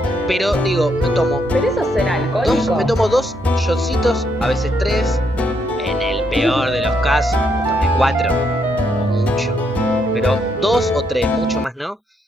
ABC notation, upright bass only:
X:1
M:4/4
L:1/8
Q:"Swing" 1/4=123
K:Gmix
V:1 name="Upright bass" clef=bass
G,,2 C,2 B,, z G,,2 | C,2 A,,2 G,,2 E,,2 | D,,2 C,,2 B,,,2 A,,, z | G,,,2 A,,,2 B,,,2 D,,2 |
E,,2 B,,2 ^G,,2 B,,2 | A,,2 G,,2 E,, z D,,2 |]